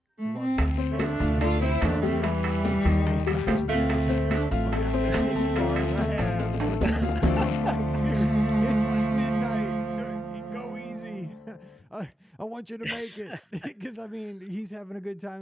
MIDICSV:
0, 0, Header, 1, 6, 480
1, 0, Start_track
1, 0, Key_signature, -1, "minor"
1, 0, Tempo, 415225
1, 681, Time_signature, 4, 2, 24, 8
1, 15612, End_track
2, 0, Start_track
2, 0, Title_t, "Grand piano"
2, 0, Program_c, 0, 0
2, 898, Note_on_c, 0, 60, 67
2, 905, Note_on_c, 0, 72, 66
2, 1297, Note_off_c, 0, 60, 0
2, 1301, Note_off_c, 0, 72, 0
2, 1386, Note_on_c, 0, 65, 65
2, 1386, Note_on_c, 0, 77, 73
2, 1585, Note_off_c, 0, 65, 0
2, 1585, Note_off_c, 0, 77, 0
2, 1627, Note_on_c, 0, 57, 66
2, 1631, Note_on_c, 0, 69, 67
2, 1825, Note_off_c, 0, 57, 0
2, 1828, Note_off_c, 0, 69, 0
2, 1868, Note_on_c, 0, 60, 64
2, 1873, Note_on_c, 0, 72, 72
2, 2261, Note_off_c, 0, 60, 0
2, 2264, Note_off_c, 0, 72, 0
2, 2344, Note_on_c, 0, 55, 71
2, 2345, Note_on_c, 0, 67, 68
2, 2542, Note_off_c, 0, 55, 0
2, 2543, Note_off_c, 0, 67, 0
2, 2573, Note_on_c, 0, 52, 74
2, 2577, Note_on_c, 0, 64, 77
2, 2972, Note_off_c, 0, 52, 0
2, 2974, Note_off_c, 0, 64, 0
2, 3054, Note_on_c, 0, 67, 64
2, 3057, Note_on_c, 0, 55, 65
2, 3256, Note_off_c, 0, 67, 0
2, 3257, Note_off_c, 0, 55, 0
2, 3298, Note_on_c, 0, 51, 77
2, 3306, Note_on_c, 0, 63, 81
2, 3694, Note_off_c, 0, 51, 0
2, 3699, Note_off_c, 0, 63, 0
2, 3774, Note_on_c, 0, 55, 71
2, 3776, Note_on_c, 0, 67, 71
2, 4172, Note_off_c, 0, 55, 0
2, 4174, Note_off_c, 0, 67, 0
2, 4254, Note_on_c, 0, 65, 70
2, 4257, Note_on_c, 0, 77, 73
2, 4653, Note_off_c, 0, 65, 0
2, 4655, Note_off_c, 0, 77, 0
2, 4732, Note_on_c, 0, 60, 68
2, 4737, Note_on_c, 0, 72, 69
2, 5132, Note_off_c, 0, 60, 0
2, 5135, Note_off_c, 0, 72, 0
2, 5217, Note_on_c, 0, 65, 67
2, 5222, Note_on_c, 0, 77, 73
2, 5419, Note_off_c, 0, 65, 0
2, 5421, Note_off_c, 0, 77, 0
2, 5463, Note_on_c, 0, 57, 66
2, 5469, Note_on_c, 0, 69, 68
2, 5662, Note_off_c, 0, 57, 0
2, 5666, Note_off_c, 0, 69, 0
2, 5705, Note_on_c, 0, 60, 70
2, 5710, Note_on_c, 0, 72, 71
2, 6102, Note_off_c, 0, 60, 0
2, 6105, Note_off_c, 0, 72, 0
2, 6194, Note_on_c, 0, 57, 68
2, 6197, Note_on_c, 0, 69, 69
2, 6390, Note_off_c, 0, 57, 0
2, 6392, Note_off_c, 0, 69, 0
2, 6438, Note_on_c, 0, 53, 76
2, 6443, Note_on_c, 0, 65, 75
2, 6831, Note_off_c, 0, 53, 0
2, 6834, Note_off_c, 0, 65, 0
2, 6916, Note_on_c, 0, 57, 66
2, 6919, Note_on_c, 0, 69, 62
2, 7114, Note_off_c, 0, 57, 0
2, 7115, Note_off_c, 0, 69, 0
2, 7153, Note_on_c, 0, 53, 81
2, 7164, Note_on_c, 0, 65, 77
2, 7550, Note_off_c, 0, 53, 0
2, 7556, Note_off_c, 0, 65, 0
2, 7640, Note_on_c, 0, 57, 63
2, 7641, Note_on_c, 0, 69, 65
2, 8035, Note_off_c, 0, 57, 0
2, 8036, Note_off_c, 0, 69, 0
2, 8128, Note_on_c, 0, 65, 68
2, 8136, Note_on_c, 0, 77, 67
2, 8323, Note_off_c, 0, 65, 0
2, 8328, Note_off_c, 0, 77, 0
2, 8359, Note_on_c, 0, 57, 80
2, 8360, Note_on_c, 0, 50, 89
2, 8361, Note_on_c, 0, 60, 80
2, 8361, Note_on_c, 0, 62, 79
2, 8368, Note_on_c, 0, 65, 80
2, 8369, Note_on_c, 0, 69, 91
2, 13560, Note_off_c, 0, 57, 0
2, 13561, Note_off_c, 0, 50, 0
2, 13562, Note_off_c, 0, 60, 0
2, 13562, Note_off_c, 0, 62, 0
2, 13568, Note_off_c, 0, 65, 0
2, 13570, Note_off_c, 0, 69, 0
2, 15612, End_track
3, 0, Start_track
3, 0, Title_t, "Cello"
3, 0, Program_c, 1, 42
3, 215, Note_on_c, 1, 57, 87
3, 431, Note_off_c, 1, 57, 0
3, 443, Note_on_c, 1, 60, 96
3, 886, Note_off_c, 1, 60, 0
3, 1066, Note_on_c, 1, 61, 66
3, 1167, Note_on_c, 1, 62, 89
3, 1185, Note_off_c, 1, 61, 0
3, 1639, Note_off_c, 1, 62, 0
3, 1644, Note_on_c, 1, 65, 95
3, 1861, Note_off_c, 1, 65, 0
3, 1881, Note_on_c, 1, 64, 94
3, 2113, Note_on_c, 1, 62, 95
3, 2130, Note_off_c, 1, 64, 0
3, 2351, Note_off_c, 1, 62, 0
3, 2358, Note_on_c, 1, 60, 92
3, 2595, Note_on_c, 1, 55, 105
3, 2612, Note_off_c, 1, 60, 0
3, 4021, Note_off_c, 1, 55, 0
3, 4028, Note_on_c, 1, 57, 82
3, 4135, Note_off_c, 1, 57, 0
3, 4272, Note_on_c, 1, 60, 99
3, 4943, Note_off_c, 1, 60, 0
3, 4984, Note_on_c, 1, 62, 85
3, 5209, Note_off_c, 1, 62, 0
3, 5227, Note_on_c, 1, 60, 92
3, 7834, Note_off_c, 1, 60, 0
3, 8374, Note_on_c, 1, 57, 96
3, 13095, Note_off_c, 1, 57, 0
3, 15612, End_track
4, 0, Start_track
4, 0, Title_t, "Tenor saxophone"
4, 0, Program_c, 2, 66
4, 1060, Note_on_c, 2, 57, 61
4, 1147, Note_off_c, 2, 57, 0
4, 1147, Note_on_c, 2, 57, 79
4, 1624, Note_off_c, 2, 57, 0
4, 1631, Note_on_c, 2, 62, 86
4, 1854, Note_off_c, 2, 62, 0
4, 1863, Note_on_c, 2, 60, 78
4, 2103, Note_on_c, 2, 57, 79
4, 2120, Note_off_c, 2, 60, 0
4, 2323, Note_off_c, 2, 57, 0
4, 2329, Note_on_c, 2, 57, 77
4, 2570, Note_on_c, 2, 52, 80
4, 2588, Note_off_c, 2, 57, 0
4, 3537, Note_off_c, 2, 52, 0
4, 4011, Note_on_c, 2, 53, 68
4, 4122, Note_off_c, 2, 53, 0
4, 4263, Note_on_c, 2, 57, 82
4, 4939, Note_off_c, 2, 57, 0
4, 4981, Note_on_c, 2, 57, 76
4, 5207, Note_off_c, 2, 57, 0
4, 5217, Note_on_c, 2, 57, 77
4, 7829, Note_off_c, 2, 57, 0
4, 8357, Note_on_c, 2, 53, 77
4, 13086, Note_off_c, 2, 53, 0
4, 15612, End_track
5, 0, Start_track
5, 0, Title_t, "Upright bass"
5, 0, Program_c, 3, 32
5, 672, Note_on_c, 3, 38, 82
5, 1345, Note_off_c, 3, 38, 0
5, 1389, Note_on_c, 3, 38, 92
5, 2062, Note_off_c, 3, 38, 0
5, 2104, Note_on_c, 3, 40, 83
5, 3232, Note_off_c, 3, 40, 0
5, 3293, Note_on_c, 3, 39, 91
5, 3972, Note_off_c, 3, 39, 0
5, 4008, Note_on_c, 3, 38, 84
5, 5148, Note_off_c, 3, 38, 0
5, 5217, Note_on_c, 3, 33, 90
5, 5898, Note_off_c, 3, 33, 0
5, 5953, Note_on_c, 3, 38, 84
5, 7087, Note_off_c, 3, 38, 0
5, 7157, Note_on_c, 3, 33, 93
5, 7834, Note_off_c, 3, 33, 0
5, 7872, Note_on_c, 3, 38, 84
5, 8302, Note_off_c, 3, 38, 0
5, 8357, Note_on_c, 3, 38, 82
5, 13558, Note_off_c, 3, 38, 0
5, 15612, End_track
6, 0, Start_track
6, 0, Title_t, "Drums"
6, 672, Note_on_c, 9, 70, 62
6, 674, Note_on_c, 9, 60, 71
6, 674, Note_on_c, 9, 65, 90
6, 677, Note_on_c, 9, 63, 33
6, 683, Note_on_c, 9, 74, 69
6, 788, Note_off_c, 9, 70, 0
6, 790, Note_off_c, 9, 60, 0
6, 790, Note_off_c, 9, 65, 0
6, 793, Note_off_c, 9, 63, 0
6, 798, Note_off_c, 9, 74, 0
6, 916, Note_on_c, 9, 63, 33
6, 1031, Note_off_c, 9, 63, 0
6, 1147, Note_on_c, 9, 60, 53
6, 1151, Note_on_c, 9, 70, 66
6, 1152, Note_on_c, 9, 63, 89
6, 1152, Note_on_c, 9, 65, 86
6, 1156, Note_on_c, 9, 73, 64
6, 1262, Note_off_c, 9, 60, 0
6, 1267, Note_off_c, 9, 70, 0
6, 1268, Note_off_c, 9, 63, 0
6, 1268, Note_off_c, 9, 65, 0
6, 1272, Note_off_c, 9, 73, 0
6, 1388, Note_on_c, 9, 70, 29
6, 1388, Note_on_c, 9, 73, 66
6, 1396, Note_on_c, 9, 63, 33
6, 1503, Note_off_c, 9, 70, 0
6, 1503, Note_off_c, 9, 73, 0
6, 1511, Note_off_c, 9, 63, 0
6, 1627, Note_on_c, 9, 70, 68
6, 1628, Note_on_c, 9, 74, 66
6, 1630, Note_on_c, 9, 60, 65
6, 1630, Note_on_c, 9, 65, 67
6, 1637, Note_on_c, 9, 63, 32
6, 1743, Note_off_c, 9, 70, 0
6, 1744, Note_off_c, 9, 74, 0
6, 1746, Note_off_c, 9, 60, 0
6, 1746, Note_off_c, 9, 65, 0
6, 1753, Note_off_c, 9, 63, 0
6, 1863, Note_on_c, 9, 70, 57
6, 1874, Note_on_c, 9, 63, 32
6, 1978, Note_off_c, 9, 70, 0
6, 1989, Note_off_c, 9, 63, 0
6, 2099, Note_on_c, 9, 65, 87
6, 2102, Note_on_c, 9, 70, 67
6, 2106, Note_on_c, 9, 60, 67
6, 2106, Note_on_c, 9, 61, 81
6, 2108, Note_on_c, 9, 63, 83
6, 2113, Note_on_c, 9, 73, 63
6, 2215, Note_off_c, 9, 65, 0
6, 2218, Note_off_c, 9, 70, 0
6, 2222, Note_off_c, 9, 60, 0
6, 2222, Note_off_c, 9, 61, 0
6, 2224, Note_off_c, 9, 63, 0
6, 2229, Note_off_c, 9, 73, 0
6, 2340, Note_on_c, 9, 70, 27
6, 2350, Note_on_c, 9, 63, 75
6, 2351, Note_on_c, 9, 73, 65
6, 2455, Note_off_c, 9, 70, 0
6, 2465, Note_off_c, 9, 63, 0
6, 2467, Note_off_c, 9, 73, 0
6, 2582, Note_on_c, 9, 70, 65
6, 2584, Note_on_c, 9, 65, 69
6, 2585, Note_on_c, 9, 74, 67
6, 2588, Note_on_c, 9, 60, 69
6, 2591, Note_on_c, 9, 63, 32
6, 2697, Note_off_c, 9, 70, 0
6, 2699, Note_off_c, 9, 65, 0
6, 2701, Note_off_c, 9, 74, 0
6, 2703, Note_off_c, 9, 60, 0
6, 2706, Note_off_c, 9, 63, 0
6, 2821, Note_on_c, 9, 65, 88
6, 2825, Note_on_c, 9, 60, 31
6, 2833, Note_on_c, 9, 63, 34
6, 2936, Note_off_c, 9, 65, 0
6, 2941, Note_off_c, 9, 60, 0
6, 2949, Note_off_c, 9, 63, 0
6, 3054, Note_on_c, 9, 70, 69
6, 3060, Note_on_c, 9, 73, 66
6, 3062, Note_on_c, 9, 60, 54
6, 3068, Note_on_c, 9, 63, 88
6, 3170, Note_off_c, 9, 70, 0
6, 3175, Note_off_c, 9, 73, 0
6, 3178, Note_off_c, 9, 60, 0
6, 3184, Note_off_c, 9, 63, 0
6, 3299, Note_on_c, 9, 70, 29
6, 3299, Note_on_c, 9, 73, 67
6, 3302, Note_on_c, 9, 65, 65
6, 3415, Note_off_c, 9, 70, 0
6, 3415, Note_off_c, 9, 73, 0
6, 3418, Note_off_c, 9, 65, 0
6, 3528, Note_on_c, 9, 70, 70
6, 3542, Note_on_c, 9, 74, 70
6, 3546, Note_on_c, 9, 60, 63
6, 3547, Note_on_c, 9, 63, 32
6, 3644, Note_off_c, 9, 70, 0
6, 3658, Note_off_c, 9, 74, 0
6, 3662, Note_off_c, 9, 60, 0
6, 3663, Note_off_c, 9, 63, 0
6, 3772, Note_on_c, 9, 70, 58
6, 3784, Note_on_c, 9, 63, 33
6, 3784, Note_on_c, 9, 65, 89
6, 3789, Note_on_c, 9, 60, 32
6, 3887, Note_off_c, 9, 70, 0
6, 3899, Note_off_c, 9, 63, 0
6, 3900, Note_off_c, 9, 65, 0
6, 3905, Note_off_c, 9, 60, 0
6, 4020, Note_on_c, 9, 70, 71
6, 4023, Note_on_c, 9, 65, 65
6, 4025, Note_on_c, 9, 60, 67
6, 4025, Note_on_c, 9, 61, 81
6, 4026, Note_on_c, 9, 63, 82
6, 4026, Note_on_c, 9, 73, 70
6, 4135, Note_off_c, 9, 70, 0
6, 4139, Note_off_c, 9, 65, 0
6, 4140, Note_off_c, 9, 60, 0
6, 4140, Note_off_c, 9, 61, 0
6, 4142, Note_off_c, 9, 63, 0
6, 4142, Note_off_c, 9, 73, 0
6, 4252, Note_on_c, 9, 70, 26
6, 4261, Note_on_c, 9, 73, 65
6, 4266, Note_on_c, 9, 63, 76
6, 4268, Note_on_c, 9, 60, 33
6, 4368, Note_off_c, 9, 70, 0
6, 4376, Note_off_c, 9, 73, 0
6, 4382, Note_off_c, 9, 63, 0
6, 4383, Note_off_c, 9, 60, 0
6, 4488, Note_on_c, 9, 70, 61
6, 4503, Note_on_c, 9, 65, 87
6, 4506, Note_on_c, 9, 63, 32
6, 4506, Note_on_c, 9, 74, 70
6, 4509, Note_on_c, 9, 60, 69
6, 4603, Note_off_c, 9, 70, 0
6, 4618, Note_off_c, 9, 65, 0
6, 4621, Note_off_c, 9, 63, 0
6, 4621, Note_off_c, 9, 74, 0
6, 4624, Note_off_c, 9, 60, 0
6, 4728, Note_on_c, 9, 70, 60
6, 4743, Note_on_c, 9, 63, 34
6, 4844, Note_off_c, 9, 70, 0
6, 4858, Note_off_c, 9, 63, 0
6, 4976, Note_on_c, 9, 70, 69
6, 4979, Note_on_c, 9, 63, 86
6, 4981, Note_on_c, 9, 65, 84
6, 4984, Note_on_c, 9, 73, 65
6, 4992, Note_on_c, 9, 60, 54
6, 5091, Note_off_c, 9, 70, 0
6, 5094, Note_off_c, 9, 63, 0
6, 5096, Note_off_c, 9, 65, 0
6, 5100, Note_off_c, 9, 73, 0
6, 5107, Note_off_c, 9, 60, 0
6, 5223, Note_on_c, 9, 70, 28
6, 5226, Note_on_c, 9, 63, 33
6, 5226, Note_on_c, 9, 73, 68
6, 5339, Note_off_c, 9, 70, 0
6, 5341, Note_off_c, 9, 73, 0
6, 5342, Note_off_c, 9, 63, 0
6, 5458, Note_on_c, 9, 70, 70
6, 5462, Note_on_c, 9, 65, 68
6, 5464, Note_on_c, 9, 63, 34
6, 5466, Note_on_c, 9, 60, 66
6, 5470, Note_on_c, 9, 74, 65
6, 5574, Note_off_c, 9, 70, 0
6, 5577, Note_off_c, 9, 65, 0
6, 5580, Note_off_c, 9, 63, 0
6, 5581, Note_off_c, 9, 60, 0
6, 5586, Note_off_c, 9, 74, 0
6, 5700, Note_on_c, 9, 70, 57
6, 5702, Note_on_c, 9, 63, 31
6, 5816, Note_off_c, 9, 70, 0
6, 5817, Note_off_c, 9, 63, 0
6, 5935, Note_on_c, 9, 70, 71
6, 5943, Note_on_c, 9, 65, 81
6, 5944, Note_on_c, 9, 60, 69
6, 5944, Note_on_c, 9, 61, 78
6, 5947, Note_on_c, 9, 63, 82
6, 5950, Note_on_c, 9, 73, 70
6, 6050, Note_off_c, 9, 70, 0
6, 6059, Note_off_c, 9, 65, 0
6, 6060, Note_off_c, 9, 60, 0
6, 6060, Note_off_c, 9, 61, 0
6, 6062, Note_off_c, 9, 63, 0
6, 6066, Note_off_c, 9, 73, 0
6, 6176, Note_on_c, 9, 70, 28
6, 6185, Note_on_c, 9, 63, 80
6, 6194, Note_on_c, 9, 73, 65
6, 6292, Note_off_c, 9, 70, 0
6, 6301, Note_off_c, 9, 63, 0
6, 6309, Note_off_c, 9, 73, 0
6, 6417, Note_on_c, 9, 70, 64
6, 6424, Note_on_c, 9, 65, 69
6, 6431, Note_on_c, 9, 60, 70
6, 6431, Note_on_c, 9, 63, 33
6, 6435, Note_on_c, 9, 74, 73
6, 6533, Note_off_c, 9, 70, 0
6, 6539, Note_off_c, 9, 65, 0
6, 6546, Note_off_c, 9, 63, 0
6, 6547, Note_off_c, 9, 60, 0
6, 6550, Note_off_c, 9, 74, 0
6, 6660, Note_on_c, 9, 65, 91
6, 6669, Note_on_c, 9, 60, 32
6, 6669, Note_on_c, 9, 63, 34
6, 6775, Note_off_c, 9, 65, 0
6, 6785, Note_off_c, 9, 60, 0
6, 6785, Note_off_c, 9, 63, 0
6, 6904, Note_on_c, 9, 70, 73
6, 6907, Note_on_c, 9, 63, 85
6, 6912, Note_on_c, 9, 60, 57
6, 6917, Note_on_c, 9, 73, 65
6, 7020, Note_off_c, 9, 70, 0
6, 7023, Note_off_c, 9, 63, 0
6, 7027, Note_off_c, 9, 60, 0
6, 7033, Note_off_c, 9, 73, 0
6, 7144, Note_on_c, 9, 65, 63
6, 7151, Note_on_c, 9, 70, 27
6, 7152, Note_on_c, 9, 73, 67
6, 7259, Note_off_c, 9, 65, 0
6, 7266, Note_off_c, 9, 70, 0
6, 7267, Note_off_c, 9, 73, 0
6, 7389, Note_on_c, 9, 70, 73
6, 7389, Note_on_c, 9, 74, 70
6, 7390, Note_on_c, 9, 63, 34
6, 7394, Note_on_c, 9, 60, 64
6, 7505, Note_off_c, 9, 63, 0
6, 7505, Note_off_c, 9, 70, 0
6, 7505, Note_off_c, 9, 74, 0
6, 7510, Note_off_c, 9, 60, 0
6, 7559, Note_on_c, 9, 60, 67
6, 7630, Note_on_c, 9, 65, 85
6, 7637, Note_on_c, 9, 63, 35
6, 7674, Note_off_c, 9, 60, 0
6, 7720, Note_on_c, 9, 61, 74
6, 7745, Note_off_c, 9, 65, 0
6, 7752, Note_off_c, 9, 63, 0
6, 7836, Note_off_c, 9, 61, 0
6, 7871, Note_on_c, 9, 63, 80
6, 7875, Note_on_c, 9, 66, 68
6, 7878, Note_on_c, 9, 61, 95
6, 7878, Note_on_c, 9, 73, 68
6, 7879, Note_on_c, 9, 70, 72
6, 7986, Note_off_c, 9, 63, 0
6, 7990, Note_off_c, 9, 66, 0
6, 7994, Note_off_c, 9, 61, 0
6, 7994, Note_off_c, 9, 70, 0
6, 7994, Note_off_c, 9, 73, 0
6, 8043, Note_on_c, 9, 61, 74
6, 8111, Note_on_c, 9, 63, 78
6, 8116, Note_on_c, 9, 66, 71
6, 8119, Note_on_c, 9, 73, 66
6, 8120, Note_on_c, 9, 70, 26
6, 8159, Note_off_c, 9, 61, 0
6, 8196, Note_on_c, 9, 61, 84
6, 8227, Note_off_c, 9, 63, 0
6, 8232, Note_off_c, 9, 66, 0
6, 8235, Note_off_c, 9, 73, 0
6, 8236, Note_off_c, 9, 70, 0
6, 8311, Note_off_c, 9, 61, 0
6, 8348, Note_on_c, 9, 64, 91
6, 8355, Note_on_c, 9, 61, 97
6, 8358, Note_on_c, 9, 70, 88
6, 8360, Note_on_c, 9, 66, 94
6, 8360, Note_on_c, 9, 74, 96
6, 8463, Note_off_c, 9, 64, 0
6, 8471, Note_off_c, 9, 61, 0
6, 8473, Note_off_c, 9, 70, 0
6, 8475, Note_off_c, 9, 74, 0
6, 8476, Note_off_c, 9, 66, 0
6, 15612, End_track
0, 0, End_of_file